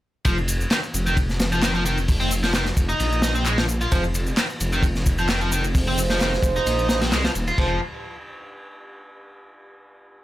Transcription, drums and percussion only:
0.25 kick, ride, shaker
0.38 shaker
0.48 ride, shaker
0.61 shaker
0.71 snare, clap, ride, shaker
0.84 shaker
0.94 ride, shaker
1.06 ride, shaker
1.17 kick, ride, shaker
1.29 snare, shaker
1.39 snare, ride, shaker
1.52 shaker
1.62 snare, clap, ride, shaker
1.75 shaker
1.86 ride, shaker
1.97 ride, shaker
2.08 kick, open hi-hat, shaker
2.20 ride, shaker
2.31 ride, shaker
2.43 snare, shaker
2.54 snare, clap, ride, shaker
2.65 snare, shaker
2.77 kick, ride, shaker
2.89 shaker
3.00 ride, shaker
3.12 shaker
3.22 snare, ride, shaker
3.35 shaker
3.46 clap, ride, shaker
3.58 snare, ride, shaker
3.69 shaker
3.81 ride, shaker
3.92 kick, ride, shaker
4.04 shaker
4.14 ride, shaker
4.27 shaker
4.37 snare, clap, ride, shaker
4.50 shaker
4.60 ride, shaker
4.73 ride, shaker
4.83 kick, ride, shaker
4.95 snare, shaker
5.06 kick, ride, shaker
5.18 shaker
5.29 snare, clap, ride, shaker
5.41 shaker
5.52 ride, shaker
5.64 ride, shaker
5.75 kick, open hi-hat, shaker
5.87 ride, shaker
5.98 ride, shaker
6.10 snare, shaker
6.21 snare, clap, ride, shaker
6.33 snare, shaker
6.43 kick, ride, shaker
6.56 shaker
6.67 ride, shaker
6.79 shaker
6.89 snare, ride, shaker
7.01 snare, ride, shaker
7.12 snare, clap, ride, shaker
7.24 snare, ride, shaker
7.35 ride, shaker
7.47 ride, shaker
7.58 kick, crash

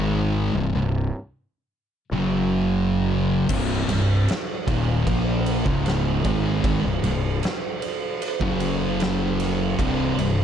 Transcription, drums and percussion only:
3.49 kick, crash
3.89 ride
4.28 snare, ride
4.68 kick, ride
5.07 kick, ride
5.46 ride
5.66 kick
5.86 snare, ride
6.25 kick, ride
6.64 kick, ride
7.04 ride
7.43 snare, ride
7.82 ride
8.22 ride
8.41 kick
8.60 ride
9.00 snare, ride
9.40 snare, ride
9.79 kick, ride
10.19 ride

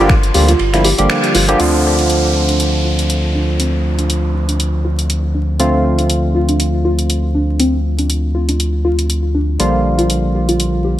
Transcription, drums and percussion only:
0.09 finger snap, kick, snare, ride
0.23 closed hi-hat
0.34 open hi-hat, ride
0.48 snare, closed hi-hat
0.59 ride
0.74 finger snap, snare, closed hi-hat
0.84 open hi-hat, ride
0.98 closed hi-hat
1.09 finger snap, snare, ride
1.24 closed hi-hat
1.35 open hi-hat, ride
1.49 closed hi-hat
1.60 closed hi-hat
1.99 closed hi-hat
2.10 closed hi-hat
2.49 closed hi-hat
2.60 closed hi-hat
2.99 closed hi-hat
3.10 closed hi-hat
3.60 closed hi-hat
3.99 closed hi-hat
4.10 closed hi-hat
4.49 closed hi-hat
4.60 closed hi-hat
4.99 closed hi-hat
5.10 closed hi-hat
5.60 closed hi-hat
5.99 closed hi-hat
6.10 closed hi-hat
6.49 closed hi-hat
6.60 closed hi-hat
6.99 closed hi-hat
7.10 closed hi-hat
7.60 closed hi-hat
7.99 closed hi-hat
8.10 closed hi-hat
8.49 closed hi-hat
8.60 closed hi-hat
8.99 closed hi-hat
9.10 closed hi-hat
9.60 closed hi-hat
9.99 closed hi-hat
10.10 closed hi-hat
10.49 closed hi-hat
10.60 closed hi-hat

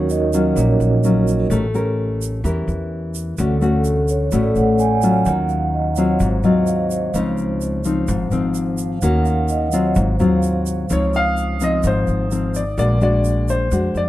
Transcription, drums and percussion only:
0.10 shaker
0.33 shaker
0.57 shaker
0.81 shaker
1.04 shaker
1.28 shaker
1.51 shaker
1.75 shaker
2.22 shaker
2.45 shaker
2.68 shaker
3.15 shaker
3.38 shaker
3.62 shaker
3.84 shaker
4.08 shaker
4.32 shaker
4.56 shaker
4.79 shaker
5.02 shaker
5.25 shaker
5.49 shaker
5.96 shaker
6.20 shaker
6.43 shaker
6.67 shaker
6.91 shaker
7.14 shaker
7.38 shaker
7.61 shaker
7.84 shaker
8.08 shaker
8.31 shaker
8.55 shaker
8.78 shaker
9.02 shaker
9.25 shaker
9.48 shaker
9.72 shaker
9.95 shaker
10.20 shaker
10.43 shaker
10.66 shaker
10.90 shaker
11.14 shaker
11.37 shaker
11.60 shaker
11.83 shaker
12.07 shaker
12.31 shaker
12.55 shaker
12.78 shaker
13.01 shaker
13.25 shaker
13.48 shaker
13.72 shaker
13.95 shaker

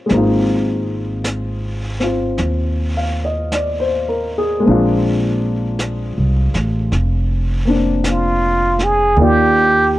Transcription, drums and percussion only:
0.09 brush sweep, snare
1.24 brush sweep, snare, hi-hat pedal
2.00 snare
2.38 brush sweep, snare
3.52 brush sweep, snare, hi-hat pedal
4.65 brush sweep
5.79 brush sweep, snare, hi-hat pedal
6.54 snare
6.92 brush sweep, snare
8.04 brush sweep, snare, hi-hat pedal
8.79 snare
9.16 brush sweep

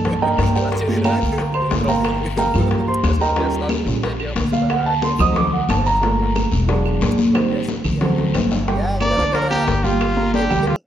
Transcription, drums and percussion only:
0.05 high bongo, high conga, low conga, long guiro
0.22 high bongo, high conga
0.38 high bongo, low bongo, high conga, short guiro, claves
0.55 high bongo, high conga, short guiro
0.72 high bongo, long guiro
0.88 high bongo, high conga
1.04 high bongo, high conga, short guiro, claves
1.21 high conga, short guiro
1.38 high bongo, high conga, long guiro
1.54 high bongo, high conga, claves
1.71 high bongo, low bongo, high conga, short guiro
1.88 high bongo, high conga, short guiro
2.04 high bongo, high conga, long guiro, claves
2.21 high bongo, high conga
2.37 high bongo, high conga, short guiro
2.54 high conga, low conga, short guiro, claves
2.71 high bongo, high conga, long guiro
2.88 high bongo, high conga
3.04 high bongo, low bongo, high conga, short guiro, claves
3.20 high bongo, high conga, short guiro
3.36 high bongo, high conga, long guiro
3.53 high bongo, high conga
3.69 high bongo, high conga, short guiro, claves
3.86 high conga, short guiro
4.02 high bongo, high conga, long guiro
4.19 high bongo, high conga, claves
4.36 high bongo, low bongo, high conga, short guiro
4.52 high bongo, high conga, short guiro
4.69 high bongo, high conga, long guiro, claves
4.85 high bongo, high conga
5.02 high bongo, high conga, short guiro
5.19 high conga, low conga, short guiro, claves
5.35 high bongo, high conga, low conga, long guiro
5.53 high bongo, high conga
5.69 high bongo, low bongo, high conga, short guiro, claves
5.85 high bongo, high conga, short guiro
6.02 high bongo, long guiro
6.19 high bongo, high conga
6.35 high bongo, high conga, short guiro, claves
6.52 high conga, short guiro
6.68 high bongo, long guiro
6.85 high bongo, high conga, claves
7.01 high bongo, low bongo, high conga, short guiro
7.18 high bongo, high conga, short guiro
7.34 high bongo, high conga, long guiro, claves
7.52 high bongo, high conga
7.68 high bongo, high conga, short guiro
7.84 high conga, low conga, short guiro, claves
8.01 high bongo, high conga, low conga, long guiro
8.18 high bongo, high conga
8.34 low bongo, high conga, short guiro, claves
8.51 low bongo, high conga, short guiro
8.67 high bongo, high conga, long guiro
8.84 high bongo, high conga
9.00 high bongo, high conga, short guiro, claves
9.17 high conga, short guiro
9.34 high bongo, high conga, long guiro
9.50 high bongo, high conga, claves
9.67 high bongo, low bongo, high conga, short guiro
9.84 high bongo, high conga, short guiro
10.01 high bongo, high conga, long guiro, claves
10.18 high bongo
10.34 high bongo, high conga, short guiro
10.50 high conga, low conga, short guiro, claves
10.67 high bongo, high conga, low conga, long guiro

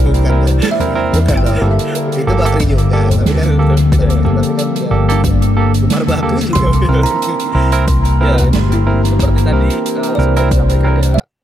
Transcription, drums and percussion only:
0.14 closed hi-hat
0.47 closed hi-hat
0.62 snare, closed hi-hat
0.80 closed hi-hat, mid tom
1.14 closed hi-hat
1.28 kick, closed hi-hat
1.46 closed hi-hat
1.79 closed hi-hat
1.95 closed hi-hat
2.12 closed hi-hat
2.46 closed hi-hat
2.60 kick, closed hi-hat
2.78 closed hi-hat
3.10 closed hi-hat, mid tom
3.26 snare, closed hi-hat
3.43 closed hi-hat
3.77 closed hi-hat
3.92 kick, closed hi-hat
4.10 closed hi-hat
4.43 closed hi-hat
4.59 closed hi-hat
4.76 closed hi-hat
5.10 closed hi-hat
5.24 kick, closed hi-hat
5.42 closed hi-hat
5.74 closed hi-hat
5.90 snare, closed hi-hat
6.08 closed hi-hat, mid tom
6.41 closed hi-hat
6.55 kick, closed hi-hat
6.73 closed hi-hat
7.06 closed hi-hat
7.22 closed hi-hat
7.40 closed hi-hat
7.72 closed hi-hat
7.88 kick, closed hi-hat
8.05 closed hi-hat
8.38 closed hi-hat, mid tom
8.53 snare, closed hi-hat
8.72 closed hi-hat
9.05 closed hi-hat
9.19 kick, closed hi-hat
9.38 closed hi-hat
9.70 closed hi-hat
9.86 closed hi-hat
10.03 closed hi-hat
10.37 closed hi-hat
10.51 kick, closed hi-hat
10.70 closed hi-hat
11.03 closed hi-hat

